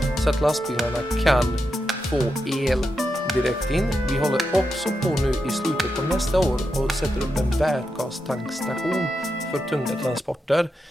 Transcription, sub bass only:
Already playing: E1
0.17 A1
1.11 A1
2.67 E1
3.61 E1
5.17 E1
6.11 E1
6.73 D1
7.36 B1

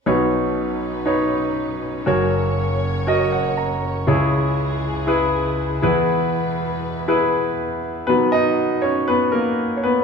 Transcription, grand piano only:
0.06 B1 B2 D#4 B4 C#5
1.06 D#4 B4 C#5
2.06 F#1 F#2 F#4 A#4 C#5
3.07 F#4 A#4 D#5
3.32 F#5
3.57 A#5
4.07 C#2 C#3 E4 G#4 C#5
5.07 E4 G#4 B4
5.82 E2 E3 E4 G#4 B4
7.08 E4 G#4 B4
8.07 B2 D#3 F#3 B3 B4
8.32 D#4 D#5
8.82 C#4 C#5
9.08 B3 B4
9.32 A#3 A#4
9.77 C#5
9.84 B3 B4

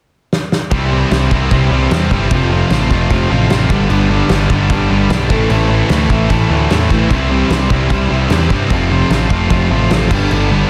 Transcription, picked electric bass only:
0.71 C2
1.11 C2
1.31 C2
1.51 C2
1.71 C2
1.91 E2
2.11 G1
2.31 F1
2.70 A1
2.91 F1
3.11 F1
3.30 A1
3.51 A1
3.70 G1
3.90 G1
4.30 G1
4.50 G1
4.70 G1
4.90 G1
5.10 B1
5.30 A1
5.50 A1
5.90 D2
6.10 A1
6.30 A1
6.50 D2
6.71 E2
6.91 A1
7.10 C2
7.50 C2
7.70 C2
7.90 C2
8.11 C2
8.30 E2
8.50 G2
8.70 F1
9.10 A1
9.30 F1
9.51 F1
9.70 A1
9.90 A1
10.11 G1
10.31 G1

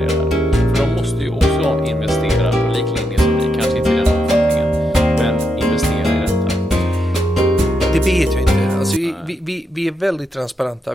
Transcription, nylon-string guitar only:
Already playing: D#3 C#4 G4
0.31 C#4 E4
0.53 A#2
0.75 C#4 E4
1.42 D#3 C#4 E4 G4
2.08 C#4 E4 G4
2.29 A#2
2.52 C#4 E4 G4
3.18 D#3 A#3 C4 G4
3.85 A#3 C4 G4
4.06 D#3
4.28 A#3 C4 G4
4.95 D#3 A#3 C4 G4
5.61 A#3 C4
5.83 D#3
6.05 A#3 E4 G#4
6.71 F3 C4 D#4 A#4
7.36 C4 D#4 A#4
7.58 C3
7.80 C4 D#4 A#4
8.47 G3 C4 F4 A#4

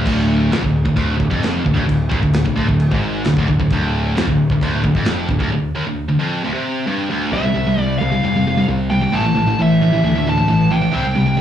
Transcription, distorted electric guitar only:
0.06 D2
0.52 F2
0.64 D2
0.85 D2
0.96 D2
1.17 D2
1.30 F2
1.65 D2
1.74 D2
1.86 D2
2.09 D#2
2.22 D2
2.45 D2
2.55 D2
2.68 D2
2.91 G#2
3.27 D2
3.38 D2
3.49 D2
3.60 D2
3.73 D2
4.16 F2
4.28 D2
4.52 D2
4.62 D2
4.84 D2
4.96 F2
5.31 D2
5.40 D2
5.52 D2
5.75 D#2
5.87 D2
6.09 D2
6.20 F2
6.44 D2
6.54 C3
6.87 G2
7.10 D2
7.33 C3 G3 C4
7.43 C3 G3
7.54 C3 G3
7.67 C3 G3
7.78 C3 G3
8.00 C3 G3
8.12 C3 G3
8.24 C3 G3
8.36 C3 G3
8.47 C3 G3
8.57 C3 G3
8.68 C3 G3
8.91 C3 G3
9.01 C3 G3
9.12 A2 E3 A3
9.23 A2 E3
9.35 A2 E3
9.47 A2 E3
9.59 A2 E3
9.82 A2 E3
9.93 A2 E3
10.04 A2 E3
10.15 A2 E3
10.27 A2 E3
10.38 A2 E3
10.48 A2 E3
10.70 A2 E3
10.81 A2 E3
10.91 C3 G3 C4
11.02 C3 G3
11.15 C3 G3
11.26 C3 G3
11.37 G3

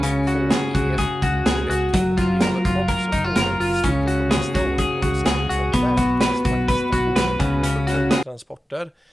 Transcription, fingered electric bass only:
Already playing: C#2
0.75 C#2
1.22 C#2
1.46 C#2
1.69 C#2
1.93 F#1
2.65 F#1
3.12 F#1
3.36 F#1
3.59 F#1
3.83 C#2
4.55 C#2
5.02 C#2
5.26 C#2
5.50 C#2
5.73 B1
6.45 B1
6.93 B1
7.15 B1
7.40 C#2

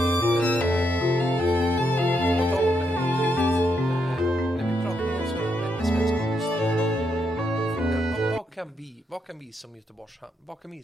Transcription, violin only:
Already playing: D6
0.42 E6
0.61 E5
1.20 F5
1.40 G5
1.78 A5
1.98 F5
2.38 G5
2.59 A5
4.59 B4
5.80 E5
6.40 D5
6.59 C#5
6.77 C#5

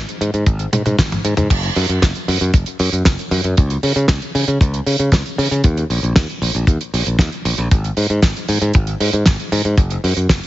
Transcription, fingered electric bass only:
0.21 G#2
0.34 G#2
0.46 G#1
0.73 G#2
0.86 G#2
0.99 G#1
1.25 G#2
1.37 G#2
1.50 F#1
1.76 F#2
1.89 F#2
2.03 F#1
2.28 F#2
2.41 F#2
2.54 F#1
2.80 F#2
2.93 F#2
3.06 F#1
3.31 F#2
3.44 F#2
3.58 C#2
3.83 C#3
3.96 C#3
4.08 C#2
4.35 C#3
4.48 C#3
4.61 C#2
4.86 C#3
4.99 C#3
5.12 C#2
5.38 C#3
5.51 C#3
5.64 D#2
5.90 A#1
6.03 A#1
6.16 D#2
6.42 A#1
6.55 A#1
6.67 D#2
6.94 A#1
7.07 A#1
7.19 D#2
7.45 A#1
7.58 A#1
7.71 G#1
7.97 G#2
8.10 G#2
8.23 G#1
8.49 G#2
8.62 G#2
8.75 G#1
9.00 G#2
9.13 G#2
9.27 G#1
9.52 G#2
9.65 G#2
9.78 F#1
10.04 F#2
10.17 F#2
10.29 F#1

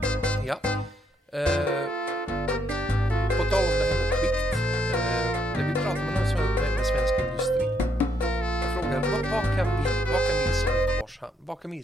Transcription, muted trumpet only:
0.04 C5
0.24 C5
0.64 C5
1.45 C5
1.66 A#4
1.86 A4
2.26 A4
2.47 A#4
2.68 G4
3.10 A4
3.30 C5
3.51 C5
4.11 D#5
4.32 D#5
4.53 C5
4.93 A#4
5.34 A4
5.55 G4
5.76 F4
5.96 G4
6.36 A#4
6.58 C5
6.77 D#5
8.21 A#4
8.41 A4
8.83 A4
9.03 A#4
9.23 G4
9.64 A4
9.86 C5
10.06 C5
10.67 D#5
10.88 D#5

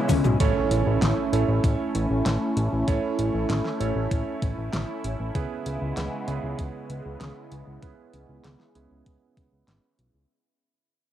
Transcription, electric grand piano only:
Already playing: B3 C#4 E4 G#4 B4
0.40 A3 C#4 E4 A4 C#5
1.33 A3 C#4 E4 A4 C#5
2.88 A3 C#4 E4 A4 C#5
3.80 A3 C#4 E4 A4 C#5
5.35 B3 C#4 E4 G#4 B4
6.28 B3 C#4 E4 G#4 B4
7.82 B3 C#4 E4 G#4 B4
8.75 B3 C#4 E4 G#4 B4

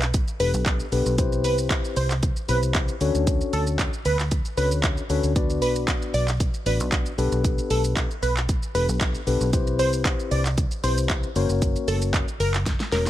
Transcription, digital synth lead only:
0.40 B4
1.44 B4
1.97 C5
2.49 B4
3.53 A4
4.06 B4
4.57 B4
5.62 B4
6.14 D5
6.66 B4
7.71 A4
8.23 B4
8.75 B4
9.79 C5
10.31 D5
10.84 C5
11.88 A4
12.40 A#4
12.92 A#4

